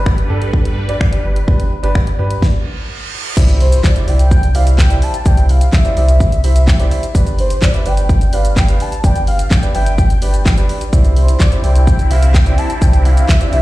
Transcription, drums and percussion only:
0.06 finger snap loud
0.06 kick loud
0.18 closed hi-hat soft
0.42 closed hi-hat medium
0.53 kick loud
0.65 closed hi-hat medium
0.89 closed hi-hat medium
1.01 finger snap loud
1.01 kick loud
1.13 closed hi-hat medium
1.36 closed hi-hat medium
1.48 kick loud
1.60 closed hi-hat soft
1.84 closed hi-hat medium
1.95 finger snap loud
1.95 kick loud
2.07 closed hi-hat medium
2.31 closed hi-hat medium
2.42 kick loud
2.42 snare medium
3.37 kick loud
3.37 crash loud
3.37 shaker medium
3.49 closed hi-hat medium
3.49 shaker soft
3.60 open hi-hat medium
3.60 shaker soft
3.72 closed hi-hat medium
3.72 shaker medium
3.84 kick loud
3.84 snare medium
3.84 clap loud
3.84 shaker medium
3.96 closed hi-hat medium
3.96 shaker medium
4.08 open hi-hat medium
4.08 shaker medium
4.19 closed hi-hat medium
4.19 shaker medium
4.31 kick loud
4.31 shaker medium
4.43 closed hi-hat medium
4.43 shaker medium
4.55 open hi-hat medium
4.55 shaker medium
4.67 closed hi-hat medium
4.67 shaker medium
4.78 kick loud
4.78 snare medium
4.78 clap loud
4.78 shaker medium
4.90 closed hi-hat medium
4.90 shaker medium
5.02 open hi-hat medium
5.02 shaker medium
5.14 closed hi-hat medium
5.14 shaker medium
5.26 kick loud
5.26 shaker loud
5.37 closed hi-hat medium
5.37 shaker soft
5.49 open hi-hat medium
5.49 shaker soft
5.61 closed hi-hat medium
5.61 shaker medium
5.72 kick loud
5.72 snare medium
5.72 clap loud
5.72 shaker medium
5.85 closed hi-hat medium
5.85 shaker medium
5.97 open hi-hat medium
5.97 shaker medium
6.09 closed hi-hat medium
6.09 shaker medium
6.20 kick loud
6.20 shaker medium
6.32 closed hi-hat medium
6.32 shaker medium
6.44 open hi-hat medium
6.44 shaker medium
6.56 closed hi-hat medium
6.56 shaker medium
6.67 kick loud
6.67 snare loud
6.67 clap loud
6.67 shaker medium
6.80 closed hi-hat medium
6.80 shaker medium
6.91 open hi-hat medium
6.91 shaker medium
7.03 closed hi-hat medium
7.03 shaker medium
7.15 kick loud
7.15 shaker medium
7.27 closed hi-hat medium
7.27 shaker soft
7.39 open hi-hat medium
7.39 shaker soft
7.50 closed hi-hat medium
7.50 shaker medium
7.62 kick loud
7.62 snare medium
7.62 clap loud
7.62 shaker medium
7.74 closed hi-hat medium
7.74 shaker medium
7.86 open hi-hat medium
7.86 shaker medium
7.97 closed hi-hat medium
7.97 shaker medium
8.09 kick loud
8.09 shaker medium
8.21 closed hi-hat medium
8.21 shaker medium
8.33 open hi-hat medium
8.33 shaker medium
8.45 closed hi-hat medium
8.45 shaker medium
8.56 kick loud
8.56 snare medium
8.56 clap loud
8.56 shaker medium
8.68 closed hi-hat medium
8.68 shaker medium
8.80 open hi-hat medium
8.80 shaker medium
8.92 closed hi-hat medium
8.92 shaker medium
9.04 kick loud
9.04 shaker medium
9.16 closed hi-hat soft
9.16 shaker soft
9.27 open hi-hat medium
9.27 shaker medium
9.39 closed hi-hat medium
9.39 shaker medium
9.50 kick loud
9.50 snare medium
9.50 clap loud
9.50 shaker medium
9.63 closed hi-hat medium
9.63 shaker medium
9.75 open hi-hat medium
9.75 shaker medium
9.86 closed hi-hat medium
9.86 shaker medium
9.98 kick loud
9.98 shaker medium
10.10 closed hi-hat medium
10.10 shaker medium
10.22 open hi-hat loud
10.22 shaker medium
10.34 closed hi-hat medium
10.34 shaker medium
10.45 kick loud
10.45 snare medium
10.45 clap loud
10.45 shaker medium
10.58 closed hi-hat medium
10.58 shaker medium
10.69 open hi-hat medium
10.69 shaker medium
10.81 closed hi-hat medium
10.81 shaker medium
10.93 kick loud
10.93 shaker medium
11.05 closed hi-hat soft
11.05 shaker soft
11.16 open hi-hat medium
11.16 shaker soft
11.28 closed hi-hat medium
11.28 shaker medium
11.40 kick loud
11.40 snare loud
11.40 clap loud
11.40 shaker medium
11.52 closed hi-hat medium
11.52 shaker medium
11.64 open hi-hat medium
11.64 shaker medium
11.76 closed hi-hat medium
11.76 shaker medium
11.87 kick loud
11.87 shaker medium
11.99 closed hi-hat medium
11.99 shaker medium
12.11 open hi-hat medium
12.11 shaker medium
12.23 closed hi-hat medium
12.23 shaker medium
12.34 kick loud
12.34 snare medium
12.34 clap loud
12.34 shaker medium
12.46 closed hi-hat medium
12.46 shaker medium
12.58 open hi-hat medium
12.58 shaker medium
12.70 closed hi-hat medium
12.70 shaker medium
12.82 kick loud
12.82 shaker loud
12.93 closed hi-hat soft
12.93 shaker medium
13.05 open hi-hat medium
13.05 shaker soft
13.17 closed hi-hat medium
13.17 shaker medium
13.28 kick loud
13.28 snare medium
13.28 clap loud
13.28 shaker medium
13.41 closed hi-hat medium
13.41 shaker medium
13.53 open hi-hat medium
13.53 shaker medium

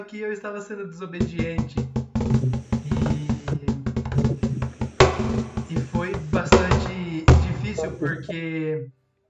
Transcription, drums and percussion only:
1.20 cajon slap soft
1.39 cajon slap soft
1.58 cajon slap soft
1.77 cajon slap soft
1.96 cajon slap soft
2.15 cajon slap soft
2.21 cajon slap soft
2.26 cajon slap soft
2.30 cajon slap soft
2.34 cajon slap soft
2.53 cajon slap soft
2.72 cajon slap soft
2.91 cajon slap soft
2.96 cajon slap soft
3.02 cajon slap soft
3.06 cajon slap soft
3.10 cajon slap soft
3.29 cajon slap soft
3.48 cajon slap soft
3.68 cajon slap soft
3.86 cajon slap soft
3.96 cajon slap soft
4.05 cajon slap soft
4.12 cajon slap soft
4.18 cajon slap soft
4.24 cajon slap soft
4.43 cajon slap soft
4.62 cajon slap soft
4.81 cajon slap soft
5.00 cajon slap loud
5.19 cajon slap soft
5.24 cajon slap soft
5.29 cajon slap soft
5.34 cajon slap soft
5.38 cajon slap soft
5.57 cajon slap soft
5.76 cajon slap soft
5.95 cajon slap soft
6.14 cajon slap soft
6.33 cajon slap soft
6.52 cajon slap loud
6.62 cajon slap soft
6.71 cajon slap medium
6.76 cajon slap soft
6.81 cajon slap soft
6.86 cajon slap soft
7.28 cajon bass loud
7.34 cajon slap soft
7.41 cajon slap soft

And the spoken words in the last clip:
que eu estava sendo desobediente. E, e foi bastante difícil, porque